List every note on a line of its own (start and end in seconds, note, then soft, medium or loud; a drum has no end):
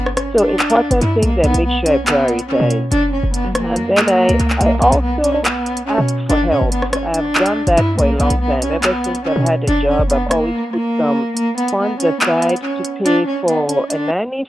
0.00 0.71 G1 loud
0.00 0.13 B3 medium
0.06 cross-stick medium
0.17 0.34 C#4 medium
0.17 cross-stick loud
0.17 closed hi-hat medium
0.38 0.98 D4 loud
0.38 closed hi-hat medium
0.59 clap loud
0.70 0.90 D2 loud
0.70 closed hi-hat medium
0.91 1.01 G1 loud
0.91 closed hi-hat medium
1.01 1.22 G2 loud
1.01 1.19 E4 medium
1.01 closed hi-hat medium
1.22 1.43 B1 loud
1.22 1.40 A#3 loud
1.22 closed hi-hat medium
1.44 1.54 B1 loud
1.44 1.61 B3 loud
1.44 closed hi-hat medium
1.54 2.56 B1 loud
1.54 closed hi-hat medium
1.65 1.82 B3 medium
1.86 2.03 C#4 medium
1.86 closed hi-hat medium
2.07 2.47 B3 medium
2.07 clap loud
2.07 closed hi-hat medium
2.28 closed hi-hat medium
2.39 closed hi-hat medium
2.49 2.67 C#4 medium
2.60 2.90 B2 loud
2.71 closed hi-hat medium
2.91 3.22 F#1 loud
2.91 3.09 D4 loud
2.91 closed hi-hat medium
3.13 3.30 C#4 medium
3.23 3.78 F#1 loud
3.34 3.51 B3 medium
3.34 closed hi-hat medium
3.55 3.95 A#3 medium
3.55 cross-stick medium
3.55 closed hi-hat medium
3.76 4.26 F#2 loud
3.76 closed hi-hat medium
3.97 4.57 A#3 loud
3.97 clap loud
4.08 closed hi-hat medium
4.29 4.39 C#2 loud
4.29 closed hi-hat medium
4.40 4.60 C#2 loud
4.40 closed hi-hat medium
4.50 clap medium
4.61 4.81 B1 loud
4.61 4.78 A#3 loud
4.61 closed hi-hat medium
4.81 4.92 B1 loud
4.81 4.99 B3 medium
4.81 closed hi-hat medium
4.92 5.94 B1 loud
4.92 closed hi-hat medium
5.03 5.20 B3 medium
5.24 5.41 C#4 medium
5.24 closed hi-hat medium
5.45 5.85 B3 medium
5.45 clap loud
5.45 closed hi-hat medium
5.66 closed hi-hat medium
5.77 closed hi-hat medium
5.87 6.05 C#4 medium
5.98 6.28 B2 loud
6.08 closed hi-hat medium
6.29 6.52 G1 loud
6.29 6.47 D4 loud
6.29 closed hi-hat medium
6.51 6.61 D3 loud
6.51 6.68 C#4 medium
6.61 7.47 G1 loud
6.72 6.89 B3 medium
6.72 closed hi-hat medium
6.82 cross-stick medium
6.92 7.10 C#4 medium
6.92 cross-stick loud
6.92 closed hi-hat medium
7.14 7.74 D4 medium
7.14 closed hi-hat medium
7.35 clap loud
7.46 7.66 D2 loud
7.46 closed hi-hat medium
7.67 7.77 G1 loud
7.67 closed hi-hat medium
7.77 7.98 G2 loud
7.77 7.95 E4 medium
7.77 closed hi-hat medium
7.99 8.19 B1 loud
7.99 8.16 A#3 loud
7.99 closed hi-hat medium
8.20 8.30 B1 loud
8.20 8.37 B3 loud
8.20 closed hi-hat medium
8.30 9.32 B1 loud
8.30 closed hi-hat medium
8.42 8.59 B3 medium
8.62 8.79 C#4 medium
8.62 closed hi-hat loud
8.83 9.23 B3 medium
8.83 clap loud
8.83 closed hi-hat medium
9.04 closed hi-hat medium
9.15 closed hi-hat medium
9.26 9.43 C#4 medium
9.36 9.66 B2 loud
9.46 closed hi-hat medium
9.68 9.98 F#1 loud
9.68 9.85 D4 loud
9.68 closed hi-hat medium
9.89 10.06 C#4 medium
9.99 10.52 F#1 loud
10.10 10.27 B3 medium
10.10 closed hi-hat medium
10.31 10.71 A#3 medium
10.31 cross-stick loud
10.31 closed hi-hat medium
10.73 11.33 A#3 loud
11.37 11.54 A#3 loud
11.37 closed hi-hat medium
11.57 11.75 B3 medium
11.57 closed hi-hat medium
11.68 closed hi-hat medium
11.79 11.96 B3 medium
12.00 12.17 C#4 medium
12.00 closed hi-hat medium
12.21 12.61 B3 medium
12.21 clap loud
12.21 closed hi-hat medium
12.42 closed hi-hat medium
12.49 closed hi-hat medium
12.56 closed hi-hat soft
12.63 12.81 C#4 medium
12.85 closed hi-hat medium
13.05 13.23 D4 loud
13.05 closed hi-hat medium
13.27 13.44 C#4 medium
13.48 13.65 B3 medium
13.48 closed hi-hat medium
13.69 13.86 C#4 medium
13.69 closed hi-hat medium
13.90 14.11 D4 medium
13.90 closed hi-hat medium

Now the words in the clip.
So important things I make sure I prioritize. Mm-hmm. And then I I also ask for help. I've done that for a long time. Ever since I've had a job, I've always put some funds aside to pay for a nanny